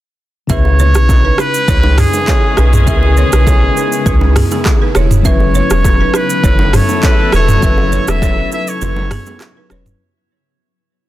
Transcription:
0.47 C#2 C#3 G#3 B3 C#4 E4 G#4 C#5 E5, kick, low conga, shaker
0.52 B4
0.65 high bongo
0.79 E4 C#5, low conga, shaker
0.95 B1, cross-stick, shaker
1.09 kick, high bongo, shaker
1.25 D#4 B4
1.38 D#4 B4, cross-stick, shaker
1.54 shaker
1.68 C#2 E3 G#3 C#4 E4 G#4 C#5, kick, low conga, shaker
1.83 low bongo
1.98 G#4, cross-stick, mid tom, open hi-hat, shaker
2.13 low bongo, shaker
2.28 E4 C#5, kick, clap, high bongo, shaker
2.57 B1 D#4 B4, cross-stick, high bongo, shaker
2.73 G#4, mid tom, shaker
2.85 C#2 C#3 C#4 E4 G#4 E5, kick, low conga, shaker
2.90 A#4
2.96 B4
3.03 high bongo
3.17 E4 C#5, low conga, shaker
3.32 B1 D#4 B4, cross-stick, shaker
3.47 E4 C#5, kick, high bongo, shaker
3.77 D#4 B4, shaker
3.92 shaker
4.06 C#2 E4 B4, kick, low conga, shaker
4.21 low bongo
4.36 B3 G#4, cross-stick, mid tom, open hi-hat, shaker
4.51 B3 G#4, low bongo, shaker
4.65 kick, cross-stick, clap, high bongo, shaker
4.82 D#4 B4
4.95 E1 E4 C#5, cross-stick, high bongo, shaker
5.11 mid tom, shaker
5.22 F#1 F#3 C#4 E4 B4 E5, kick, low conga, shaker
5.27 B4 C#5
5.40 high bongo
5.55 E4 C#5, low conga, shaker
5.70 E1, cross-stick, shaker
5.84 kick, high bongo, shaker
6.01 D#4 B4
6.14 D#4 B4, cross-stick, shaker
6.30 shaker
6.44 F#1 F#3 A3 E4 A4 C#5, kick, low conga, shaker
6.59 low bongo
6.73 C#5, cross-stick, mid tom, open hi-hat, shaker
6.89 low bongo, shaker
7.03 E4 B4 C#5, kick, clap, high bongo, shaker
7.32 E1 D#4 B4 C#5, cross-stick, high bongo, shaker
7.48 mid tom, shaker
7.60 F#1 F#3 C#4 E4 B4 E5, kick, low conga, shaker
7.65 B4
7.78 high bongo
7.92 E4 C#5, low conga, shaker
8.08 E1 D#4 B4 E5, cross-stick, shaker
8.22 E4 C#5, kick, high bongo, shaker
8.52 D#4 B4 E5, shaker
8.67 C#5, shaker
8.81 F#1 E4 B4, low conga, shaker
8.96 low bongo
9.11 B3 G#4, cross-stick, mid tom, open hi-hat, shaker
9.26 B3 G#4, low bongo, shaker
9.41 cross-stick, clap, high bongo, shaker
9.57 D#4 B4
9.69 E1 F#3 C#4 E4 B4 C#5, cross-stick, shaker
9.86 mid tom, shaker

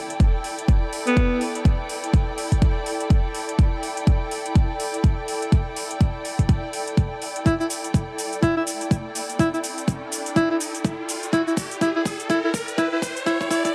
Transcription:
Already playing: E4 A4 D5 G5
0.10 closed hi-hat
0.20 kick, closed hi-hat
0.44 open hi-hat
0.59 closed hi-hat
0.68 kick, closed hi-hat
0.93 open hi-hat
1.07 B3, closed hi-hat
1.17 kick, closed hi-hat
1.41 open hi-hat
1.55 closed hi-hat
1.65 kick, closed hi-hat
1.89 open hi-hat
2.04 closed hi-hat
2.14 kick, closed hi-hat
2.38 open hi-hat
2.52 kick, closed hi-hat
2.62 kick, closed hi-hat
2.86 open hi-hat
3.00 closed hi-hat
3.10 kick, closed hi-hat
3.35 open hi-hat
3.49 closed hi-hat
3.59 kick, closed hi-hat
3.83 open hi-hat
3.97 closed hi-hat
4.07 kick, closed hi-hat
4.31 open hi-hat
4.46 closed hi-hat
4.55 kick, closed hi-hat
4.80 open hi-hat
4.94 closed hi-hat
5.04 kick, closed hi-hat
5.28 open hi-hat
5.42 closed hi-hat
5.52 kick, closed hi-hat
5.76 open hi-hat
5.91 closed hi-hat
6.01 kick, closed hi-hat
6.25 open hi-hat
6.39 kick, closed hi-hat
6.49 kick, closed hi-hat
6.73 open hi-hat
6.88 closed hi-hat
6.97 kick, closed hi-hat
7.22 open hi-hat
7.36 closed hi-hat
7.46 E4, kick, closed hi-hat, riser, cabasa
7.60 E4, cabasa
7.70 open hi-hat, cabasa
7.84 closed hi-hat, cabasa
7.94 kick, closed hi-hat, cabasa
8.18 open hi-hat, cabasa
8.33 closed hi-hat, cabasa
8.43 E4, kick, closed hi-hat, cabasa
8.57 E4
8.67 open hi-hat, cabasa
8.81 closed hi-hat, cabasa
8.91 kick, closed hi-hat, cabasa
9.15 open hi-hat, cabasa
9.29 closed hi-hat, cabasa
9.39 E4, kick, closed hi-hat, cabasa
9.54 E4, cabasa
9.64 open hi-hat, cabasa
9.78 closed hi-hat, cabasa
9.88 kick, closed hi-hat, cabasa
10.12 open hi-hat, cabasa
10.26 closed hi-hat, cabasa
10.36 E4, kick, closed hi-hat, cabasa
10.50 E4
10.60 open hi-hat, cabasa
10.75 closed hi-hat, cabasa
10.85 kick, closed hi-hat, cabasa
11.09 open hi-hat, cabasa
11.23 closed hi-hat, cabasa
11.33 E4, kick, closed hi-hat, cabasa
11.47 E4, cabasa
11.57 kick, open hi-hat, cabasa
11.71 closed hi-hat, cabasa
11.81 E4, kick, closed hi-hat, cabasa
11.96 E4
12.05 kick, open hi-hat, cabasa
12.20 closed hi-hat, cabasa
12.30 E4, kick, closed hi-hat, cabasa
12.44 E4
12.54 kick, open hi-hat, cabasa
12.68 closed hi-hat, cabasa
12.78 E4, kick, closed hi-hat, cabasa
12.92 E4
13.02 kick, open hi-hat, cabasa
13.17 closed hi-hat, cabasa
13.26 E4, kick, closed hi-hat, cabasa
13.41 E4, kick, cabasa
13.51 E4, kick, open hi-hat, cabasa
13.65 E4, kick, closed hi-hat, cabasa

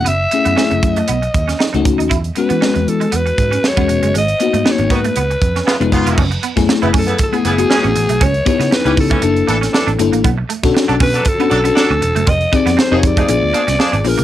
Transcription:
0.05 F#1 B3 E5, closed hi-hat
0.31 A3 C#4 E4 G#4, muted clean electric guitar stroke, closed hi-hat
0.45 F#2 B3, closed hi-hat
0.56 A3 C#4 E4 G#4, snare
0.71 F#1, muted clean electric guitar stroke, closed hi-hat
0.83 F#2 D#5, kick, closed hi-hat
0.96 A3, closed hi-hat
1.08 B1 B3, closed hi-hat
1.22 muted clean electric guitar stroke, closed hi-hat
1.34 D#2, kick, closed hi-hat
1.48 C#4, snare, closed hi-hat
1.59 D#4, snare
1.73 C#2 A3 C#4 D#4 F#4, muted clean electric guitar stroke, closed hi-hat
1.85 C#2, kick, closed hi-hat
1.98 D#2 D#4, closed hi-hat
2.10 E2 E4, kick, closed hi-hat
2.24 closed hi-hat
2.35 G#3 B3 C#4 F#4 B4, muted clean electric guitar stroke, closed hi-hat
2.49 E3 B3, closed hi-hat
2.61 G#3 B3 C#4 F#4, snare
2.74 E2, muted clean electric guitar stroke, closed hi-hat
2.88 E3 A4, closed hi-hat
3.00 G#3, closed hi-hat
3.12 E2 B3, closed hi-hat
3.16 B4
3.26 muted clean electric guitar stroke, closed hi-hat
3.38 G#2, kick, closed hi-hat
3.51 C#4, closed hi-hat
3.64 C#5, snare
3.77 E2 G#3 B3 C#4 F#4, kick, closed hi-hat
3.88 E1, muted clean electric guitar stroke, closed hi-hat
4.03 F#1 G#3, closed hi-hat
4.14 G#1 G#3 D#5, closed hi-hat
4.28 closed hi-hat
4.40 A#3 B3 D#4 F#4, muted clean electric guitar stroke, closed hi-hat
4.53 G#2 A3, closed hi-hat
4.65 A#3 B3 D#4 F#4, snare
4.71 C#5
4.78 G#1, muted clean electric guitar stroke, closed hi-hat
4.90 G#2 D#3 B3 F#4, kick, closed hi-hat
4.95 B4
5.04 A3, closed hi-hat
5.16 C#2 B3, closed hi-hat
5.31 muted clean electric guitar stroke, closed hi-hat
5.42 F2, kick, closed hi-hat
5.56 C#4, snare, closed hi-hat
5.66 C#3 B3 E4 F4, snare
5.80 F1 G#3 B3 D#4 F4, muted clean electric guitar stroke, closed hi-hat
5.92 F#1 C#3 B3 F4, kick, closed hi-hat
6.06 F1 F4, closed hi-hat
6.18 F#1 C#4, kick, crash
6.31 muted clean electric guitar stroke, closed hi-hat
6.43 B3, closed hi-hat
6.56 F#2 A3 B3 E4 G#4, kick, snare, closed hi-hat
6.69 muted clean electric guitar stroke, snare
6.82 F#1 C#3 B3 E4, closed hi-hat
6.93 F#2 C#4, kick, open hi-hat
6.98 A4
7.07 C#3 B3 E4, closed hi-hat
7.18 kick, closed hi-hat
7.23 G#4
7.32 A3 B3 E4 G#4, closed hi-hat
7.45 F#1 C#3 B3 E4, muted clean electric guitar stroke, closed hi-hat
7.58 A3 B3 E4 F#4, closed hi-hat
7.69 E3 C#4 G#4, snare
7.83 A1 C#4, closed hi-hat
7.96 A1, muted clean electric guitar stroke, closed hi-hat
8.09 B1 A3, closed hi-hat
8.21 C#2 C#4 C#5, kick, closed hi-hat
8.34 closed hi-hat
8.45 B3 D#4 E4 G4 C#5, muted clean electric guitar stroke, kick, closed hi-hat
8.60 C#3 B3, snare, closed hi-hat
8.71 C#4 B4, snare
8.85 C#2 E3 B3 C#4 D#4 E4 G4, muted clean electric guitar stroke, closed hi-hat
8.97 C#3 A4, kick, open hi-hat
9.10 E3 A3 C#4 G4, kick, closed hi-hat
9.22 F#1 A#3 D4 E4 A4, muted clean electric guitar stroke, closed hi-hat
9.36 closed hi-hat
9.47 A1 E3 A#3 D4 A4, closed hi-hat
9.61 C#4, snare, closed hi-hat
9.73 E3 D4 A4, snare
9.87 A1 D4, closed hi-hat
9.99 G1 A#3 D4 E4 A4, muted clean electric guitar stroke, closed hi-hat
10.12 A1 A#3, closed hi-hat
10.24 B1 B3, kick, closed hi-hat
10.38 muted clean electric guitar stroke
10.49 A3, closed hi-hat
10.63 B2 C#4 D4 F#4 A4, kick, snare, closed hi-hat
10.74 muted clean electric guitar stroke, snare
10.88 B1 F#3 D4 A4, closed hi-hat
11.00 B2 C#4 B4, kick, open hi-hat
11.14 F#3 D4 A4, closed hi-hat
11.25 A4, kick, closed hi-hat
11.39 B3 C#4 D4 F#4 A4, closed hi-hat
11.50 B1 F#3 D4 A4, muted clean electric guitar stroke, closed hi-hat
11.64 B3 C#4 D4 F#4 A4, closed hi-hat
11.75 F#3 D4 A4, snare
11.90 D2 C#4
12.02 E1, muted clean electric guitar stroke, closed hi-hat
12.15 F#1 A3, closed hi-hat
12.27 F1 C4 D#5, kick, closed hi-hat
12.41 closed hi-hat
12.52 C4 D#4 G4 G#4 D5, muted clean electric guitar stroke, kick, closed hi-hat
12.66 F2 B3, snare, closed hi-hat
12.77 C4 C5, snare
12.91 F1 F3 C4 D#4 G4 G#4 A#4, muted clean electric guitar stroke
12.98 C#5
13.03 F2 D5, kick, closed hi-hat
13.16 F3 A3 D#4 G#4, kick, closed hi-hat
13.28 A#1 B3 D4 F4 G#4, muted clean electric guitar stroke, closed hi-hat
13.42 D2
13.53 F3 A#3 D4 G#4, closed hi-hat
13.67 C2 C#4, snare, closed hi-hat
13.79 F3 D4 G#4, snare
13.92 G#1 D4, closed hi-hat
14.04 A#1 B3 D4 F4 G#4 A#4, muted clean electric guitar stroke, open hi-hat
14.18 C2 A#3, closed hi-hat

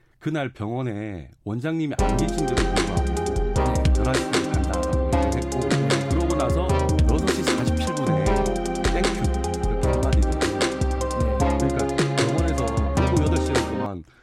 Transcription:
1.99 F1 G#2 C3 F3 G3 G#3 C4 G5, closed hi-hat
2.09 closed hi-hat
2.19 F4, closed hi-hat
2.28 closed hi-hat
2.38 G4, closed hi-hat
2.48 closed hi-hat
2.58 F1, snare, closed hi-hat
2.77 G#3, snare, closed hi-hat
2.87 closed hi-hat
2.97 C2, closed hi-hat
3.07 closed hi-hat
3.17 F2 G#4, closed hi-hat
3.26 C2, closed hi-hat
3.36 F1, closed hi-hat
3.56 C2 C3 D#3 G3 C4 G4, closed hi-hat
3.66 closed hi-hat
3.75 C2 D#4, closed hi-hat
3.85 kick, closed hi-hat
3.95 G4, closed hi-hat
4.05 closed hi-hat
4.15 snare, open hi-hat
4.34 C4, snare, closed hi-hat
4.44 closed hi-hat
4.54 C2, closed hi-hat
4.64 closed hi-hat
4.73 C5, closed hi-hat
4.83 closed hi-hat
4.93 C2, closed hi-hat
5.12 C#2 G#2 C#3 F3 G#3 C#4 F4, closed hi-hat
5.22 closed hi-hat
5.32 F4, closed hi-hat
5.42 closed hi-hat
5.52 G#4, closed hi-hat
5.62 closed hi-hat
5.71 C#3, snare, closed hi-hat
5.91 C#4, snare, closed hi-hat
6.01 closed hi-hat
6.11 C#2, closed hi-hat
6.20 closed hi-hat
6.30 C#5, closed hi-hat
6.40 closed hi-hat
6.50 C#2, closed hi-hat
6.69 D#2 C3 D#3 G3 A#3 C4 G5, closed hi-hat
6.79 closed hi-hat
6.89 D#2 D#4, closed hi-hat
6.99 kick, closed hi-hat
7.09 G4, closed hi-hat
7.18 closed hi-hat
7.28 snare, open hi-hat
7.48 C4, snare, closed hi-hat
7.58 closed hi-hat
7.67 D#2, closed hi-hat
7.77 closed hi-hat
7.87 C5, closed hi-hat
7.97 closed hi-hat
8.07 D#3, closed hi-hat
8.26 F1 G#2 C3 F3 G3 G#3, closed hi-hat
8.36 closed hi-hat
8.46 F4, closed hi-hat
8.56 closed hi-hat
8.65 G4, closed hi-hat
8.75 closed hi-hat
8.85 F1, snare, closed hi-hat
9.05 G#3, snare, closed hi-hat
9.15 closed hi-hat
9.24 C2, closed hi-hat
9.34 closed hi-hat
9.44 F2 G#4, closed hi-hat
9.54 C2, closed hi-hat
9.63 F1, closed hi-hat
9.83 C2 C3 D#3 G3 C4 G4, closed hi-hat
9.93 closed hi-hat
10.03 C2 D#4, closed hi-hat
10.13 kick, closed hi-hat
10.22 G4, closed hi-hat
10.32 closed hi-hat
10.42 snare, open hi-hat
10.62 C4, snare, closed hi-hat
10.72 closed hi-hat
10.81 C2, closed hi-hat
10.91 closed hi-hat
11.01 C5, closed hi-hat
11.11 closed hi-hat
11.20 C2, closed hi-hat
11.40 C#2 G#2 C#3 F3 G#3 C#4 F4, closed hi-hat
11.50 closed hi-hat
11.60 F4, closed hi-hat
11.70 closed hi-hat
11.79 G#4, closed hi-hat
11.89 closed hi-hat
11.99 C#3, snare, closed hi-hat
12.18 C#4, snare, closed hi-hat
12.29 closed hi-hat
12.38 C#2, closed hi-hat
12.48 closed hi-hat
12.58 C#5, closed hi-hat
12.68 closed hi-hat
12.77 C#2, closed hi-hat
12.97 D#2 C3 D#3 G3 A#3 C4 D#4, closed hi-hat
13.07 closed hi-hat
13.16 D#2 D#4, closed hi-hat
13.26 D#2, closed hi-hat
13.36 G4, closed hi-hat
13.46 closed hi-hat
13.56 snare, open hi-hat
13.75 C4

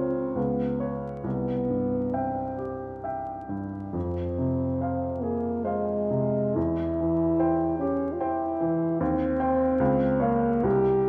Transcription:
Already playing: C#2 C#3 C4 F4 A#4 C#5
0.35 C#2 B3
0.80 B4 C#5
1.24 C2 B3
1.69 G2
2.14 C4 E5 G5
2.58 G4
3.04 E5 G5
3.49 G2
3.93 F2 C4
4.38 C3
4.81 C5 F5
5.22 A#3 G#4
5.64 G#3 C5 F5
6.11 C3
6.56 E2 E4
7.00 E3
7.39 C5 G5
7.79 C#4 G4
8.12 F4
8.20 E4 C5 G5
8.60 E3
9.00 D#2 C4
9.40 C5 G5
9.80 C#2
10.20 A#3 C#5 F5
10.63 C2 G4

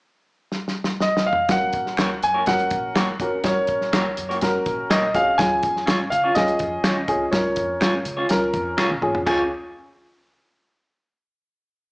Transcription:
0.52 snare
0.68 snare
0.84 snare
1.00 D#5, snare
1.17 snare
1.26 F5
1.33 floor tom
1.48 F#1 C#4 F#4 A#4 F#5, kick, snare, closed hi-hat
1.73 A#1, kick, closed hi-hat
1.86 snare
1.97 C#2 A#3 F#4 A#4 C#5, finger snap, snare, closed hi-hat
2.23 F#2 G#5, closed hi-hat
2.34 A#3 F#4 A#4 C#5
2.46 F#1 C#4 F#4 A#4 F#5, kick, snare, closed hi-hat
2.59 closed hi-hat
2.71 A#1, kick, closed hi-hat
2.95 G#1 A#3 F#4 A#4 C#5, finger snap, snare, closed hi-hat
3.20 F1 C#4 F#4 A#4, kick, closed hi-hat
3.44 F#1 C#4 F#4 A#4 C#5, kick, snare, closed hi-hat
3.67 A#1, kick, closed hi-hat
3.81 snare
3.92 C#2 A#3 F#4 A#4 C#5, finger snap, snare, closed hi-hat
4.17 F#2, closed hi-hat
4.29 A#3 F#4 A#4 C#5, closed hi-hat
4.41 F#1 C#4 F#4 A#4, kick, snare, closed hi-hat
4.66 A#1, kick, closed hi-hat
4.90 B1 A#3 F#4 A#4 C#5 D#5, finger snap, snare, closed hi-hat
5.14 C2 C#4 F#4 G#4 F5, kick, closed hi-hat
5.38 C#2 C#4 F4 G#4 G#5, kick, snare, closed hi-hat
5.63 F2, kick, closed hi-hat
5.76 snare
5.86 G#1 C#4 F4 G#4 C#5, finger snap, snare, closed hi-hat
6.10 C#3 F5, closed hi-hat
6.24 C#4 F4 G#4 C#5
6.35 C#2 C#4 F4 G#4 D#5, kick, snare, closed hi-hat
6.48 closed hi-hat
6.59 F2, kick, closed hi-hat
6.84 D#2 C#4 F4 G#4 C#5, finger snap, snare, closed hi-hat
7.08 C2 C#4 F4 G#4, kick, closed hi-hat
7.31 C#2 C#4 F4 A#4 C#5, kick, snare, closed hi-hat
7.56 F2, kick, closed hi-hat
7.81 G#1 C#4 F4 G#4 C#5, finger snap, snare, closed hi-hat
8.05 C#3, closed hi-hat
8.17 C#4 F4 G#4 C#5
8.29 C#2 C#4 F4 A#4, snare, closed hi-hat
8.54 F2, kick, closed hi-hat
8.77 B1 C#4 F4 G#4 C#5, finger snap, snare
8.90 high tom
9.02 C2 C#4 F4 G#4, mid tom
9.15 floor tom
9.26 C#2 C#4 F4 G#4 C#5, finger snap, kick, crash

